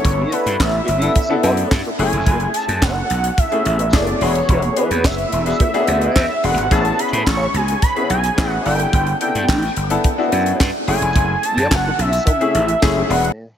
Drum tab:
HH |x-xx--xxx-xx-xox|xxxx--xxxxxx-xox|xxxx-xxxxxxx--ox|xxxx--xxxxxx--ox|
CP |----x-------x---|----x-------x---|----x-------x---|----x-------x---|
SD |----o-------o---|----o-------o---|----o-------o---|----o-------o---|
BD |o---o---o---o---|o---o---o---o---|o---o---o---o---|o---o---o---o---|

HH |xxxx-xxxx-xx--ox|x-xx--xxxxxx--ox|
CP |----x-------x---|----x-------x---|
SD |----o-------o---|----o-------o---|
BD |o---o---o---o---|o---o---o---o---|